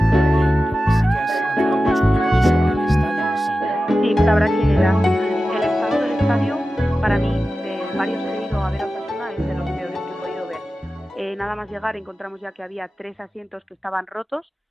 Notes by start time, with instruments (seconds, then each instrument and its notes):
Already playing: grand piano B3 C#4 E4 F#4 G4, analog synth lead A5
0.00 fingered electric bass A1, muted clean electric guitar stroke
0.12 fingered electric bass D2, grand piano A3 C#4 E4 F#4, clean electric guitar A3 D4 F#4 C#5
0.42 glockenspiel F#6
0.58 muted clean electric guitar stroke
0.71 analog synth lead A5, muted clean electric guitar stroke, muted fingered electric bass stroke
0.86 fingered electric bass A1, clean electric guitar A3 D4 F#4 C#5
1.00 analog synth lead G#5, muted clean electric guitar stroke
1.16 muted clean electric guitar stroke
1.28 clean electric guitar A3 D4 F#4 C#5
1.44 muted clean electric guitar stroke
1.57 grand piano A3 C#4 E4 F#4, clean electric guitar A3 D4 F#4 C#5
1.73 muted clean electric guitar stroke
1.85 grand piano A3 C#4 E4 F#4, glockenspiel C#6, muted clean electric guitar stroke, muted fingered electric bass stroke
1.91 analog synth lead F#5
2.02 fingered electric bass G#1, muted clean electric guitar stroke
2.15 clean electric guitar A3 D4 F#4 C#5
2.20 analog synth lead F#5
2.31 fingered electric bass B1, muted clean electric guitar stroke
2.43 fingered electric bass E2, grand piano G#3 B3 D4 F#4, clean electric guitar B3 E4 G#4 D5
2.74 analog synth lead G#5, muted fingered electric bass stroke
2.89 fingered electric bass D2, muted clean electric guitar stroke
3.02 muted clean electric guitar stroke
3.18 clean electric guitar B3 E4 G#4 E5
3.32 muted clean electric guitar stroke
3.47 muted clean electric guitar stroke
3.60 clean electric guitar B3 E4 G#4 D5
3.88 grand piano G#3 B3 D4 G#4, muted clean electric guitar stroke
4.05 muted clean electric guitar stroke
4.17 fingered electric bass E2, grand piano G#3 B3 D4 G#4 G#5, clean electric guitar B3 E4 G#4 E5
4.46 grand piano A4 A5, muted clean electric guitar stroke
4.62 fingered electric bass C#2, muted clean electric guitar stroke
4.75 fingered electric bass F#2, grand piano G#3 A3 E4, clean electric guitar A3 E4 G#4 C#5, violin section E4 C#5 G#5, glockenspiel E6
5.04 grand piano F#4 F#5
5.20 muted clean electric guitar stroke
5.33 muted clean electric guitar stroke
5.49 clean electric guitar A3 E4 G#4 C#5
5.62 grand piano E4 E5, muted clean electric guitar stroke
5.78 muted clean electric guitar stroke
5.91 grand piano D4 D5, muted clean electric guitar stroke
6.06 muted clean electric guitar stroke
6.19 fingered electric bass G#2, clean electric guitar A3 E4 G#4 C#5, grand piano C#4 C#5
6.35 clean electric guitar A3 E4 G#4 E5
6.49 muted clean electric guitar stroke
6.77 fingered electric bass E1, clean electric guitar A3 E4 G#4 C#5, grand piano B3 B4
6.93 muted clean electric guitar stroke
7.06 fingered electric bass A1, grand piano G3 B3 C#4, clean electric guitar B3 E4 G4 C#5, violin section E4 C#5 G5
7.51 muted clean electric guitar stroke
7.64 muted clean electric guitar stroke
7.80 clean electric guitar B3 E4 G4 C#5
7.93 grand piano G3 B3 C#4, muted clean electric guitar stroke
8.09 muted clean electric guitar stroke
8.22 clean electric guitar B3 E4 G4 C#5
8.37 muted clean electric guitar stroke
8.50 fingered electric bass C#2, clean electric guitar B3 E4 G4 C#5
8.66 muted clean electric guitar stroke
8.79 grand piano G4 G5, muted clean electric guitar stroke
8.95 clean electric guitar B3 E4 G4 E5
9.08 grand piano A4 A5, muted clean electric guitar stroke
9.24 muted clean electric guitar stroke
9.37 fingered electric bass D2, grand piano E3 F#3 C#4, clean electric guitar C4 F4 G#4 C5, violin section D4 C#5 F#5
9.48 clean electric guitar C#4 F#4 A4 C#5
9.60 grand piano F5
9.67 grand piano F#4 F#5
9.82 muted clean electric guitar stroke
9.95 grand piano A4 A5, glockenspiel C#6, muted clean electric guitar stroke
10.11 clean electric guitar C#4 F#4 A4 C#5
10.24 grand piano A4 A5, muted clean electric guitar stroke
10.40 muted clean electric guitar stroke
10.53 grand piano C#5 C#6, muted clean electric guitar stroke
10.69 muted clean electric guitar stroke
10.82 fingered electric bass E2, clean electric guitar C#4 F#4 A4 C#5
10.97 clean electric guitar C#4 F#4 A4 E5
11.10 grand piano B4 B5, muted clean electric guitar stroke
11.39 fingered electric bass B1, clean electric guitar C#4 F#4 A4 C#5, grand piano A4 A5
11.55 muted clean electric guitar stroke
11.68 fingered electric bass E2, grand piano F#3 G#3 D4 G#4 G#5, clean electric guitar B3 E4 G#4 D5, violin section G#4 E5 B5, glockenspiel C#6
12.13 muted clean electric guitar stroke
12.26 muted clean electric guitar stroke
12.41 clean electric guitar B3 E4 G#4 D5
12.55 muted clean electric guitar stroke
12.71 muted clean electric guitar stroke
12.84 clean electric guitar B3 E4 G#4 D5
12.99 muted clean electric guitar stroke
13.12 fingered electric bass G#2, clean electric guitar B3 E4 G#4 D5
13.28 muted clean electric guitar stroke
13.41 fingered electric bass F#2, muted clean electric guitar stroke
13.57 clean electric guitar B3 E4 G#4 E5
13.70 fingered electric bass B1, muted clean electric guitar stroke
13.86 muted clean electric guitar stroke